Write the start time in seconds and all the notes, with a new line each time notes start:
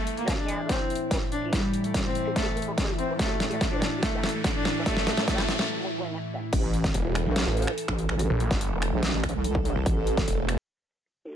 Already playing: A2 E3 E4, riser
0.07 closed hi-hat
0.17 A#3, closed hi-hat
0.28 kick, snare, closed hi-hat
0.38 D4
0.48 closed hi-hat
0.69 C4, kick, snare, closed hi-hat
0.90 closed hi-hat
0.95 closed hi-hat
1.11 kick, snare, closed hi-hat
1.32 D4, closed hi-hat
1.53 G3, kick, snare, closed hi-hat
1.74 closed hi-hat
1.84 A3, closed hi-hat
1.94 kick, snare, closed hi-hat
2.05 C4
2.15 closed hi-hat
2.36 A3, kick, snare, closed hi-hat
2.57 closed hi-hat
2.62 closed hi-hat
2.78 kick, snare, closed hi-hat
2.98 C4, closed hi-hat
3.19 A3, kick, snare, closed hi-hat
3.40 snare, closed hi-hat
3.51 A3, closed hi-hat
3.61 kick, snare, closed hi-hat
3.72 D4
3.82 snare, closed hi-hat
4.03 A3, kick, snare, closed hi-hat
4.24 snare, closed hi-hat
4.29 closed hi-hat
4.34 A3
4.44 kick, snare, closed hi-hat
4.55 D4
4.65 snare, closed hi-hat
4.86 A3, kick, snare, closed hi-hat
4.97 snare
5.07 snare, closed hi-hat
5.17 A3, snare, closed hi-hat
5.28 A3, kick, snare, closed hi-hat
5.38 snare, closed hi-hat
5.49 snare, closed hi-hat
5.59 A3, snare
6.53 A1 E3 A3 A4, kick, closed hi-hat, crash
6.74 closed hi-hat
6.84 kick, snare, closed hi-hat
6.94 E1, closed hi-hat
7.15 finger snap, closed hi-hat
7.26 A#1
7.36 snare, closed hi-hat
7.47 A1
7.57 closed hi-hat
7.62 closed hi-hat
7.67 finger snap
7.78 closed hi-hat
7.88 A1, finger snap, kick
7.99 closed hi-hat
8.09 A1, finger snap
8.19 closed hi-hat
8.30 A#1
8.40 closed hi-hat
8.51 G1, kick, snare, closed hi-hat
8.61 closed hi-hat
8.72 E1
8.82 finger snap, closed hi-hat
8.92 A#1
9.03 snare, closed hi-hat
9.13 A1
9.24 finger snap, kick, closed hi-hat
9.29 closed hi-hat
9.34 C2
9.44 closed hi-hat
9.55 kick
9.65 closed hi-hat
9.76 C2
9.86 A1, kick, closed hi-hat
10.07 closed hi-hat
10.17 kick, snare, closed hi-hat
10.28 E1, closed hi-hat
10.49 finger snap, closed hi-hat